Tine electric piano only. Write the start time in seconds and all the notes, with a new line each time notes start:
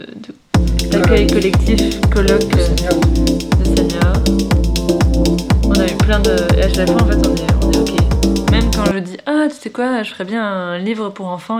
0.54 F3 C4 D4 E4 A4
0.92 F3 C4 D4 E4 C5
1.28 F3 C4 D4 E4 A4
1.66 G3 A3 C4 E4 A4
1.78 G3 A3 C4 E4 A4
2.28 G3 A3 C4 E4 A4
2.52 F3 C4 D4 E4 A4
2.90 F3 C4 D4 E4 C5
3.27 F3 C4 D4 E4 A4
3.65 G3 A#3 C#4 E4 A4
3.76 G3 A#3 C#4 E4 A4
4.26 G3 A#3 C#4 E4 A4
4.51 F3 C4 D4 E4 A4
4.88 F3 C4 D4 E4 C5
5.25 F3 C4 D4 E4 A4
5.63 G3 A3 C4 E4 A4
5.75 G3 A3 C4 E4 A4
6.24 G3 A3 C4 E4 A4
6.49 F3 C4 D4 E4 A4
6.87 F3 C4 D4 E4 C5
7.24 F3 C4 D4 E4 A4
7.61 G3 A#3 C#4 E4 A4
7.73 G3 A#3 C#4 E4 A4
8.23 G3 A#3 C#4 E4 A4
8.47 F3 C4 D4 E4 A4
8.85 F3 C4 D4 E4 C5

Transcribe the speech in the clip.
de- d'accueil collectif, colloque de euh, seniors. de seniors. On a eu plein de. Et à chaque fois, en fait, on est, on est OK. Même quand je dis Ah, tu sais quoi, je ferais bien un livre pour enfants,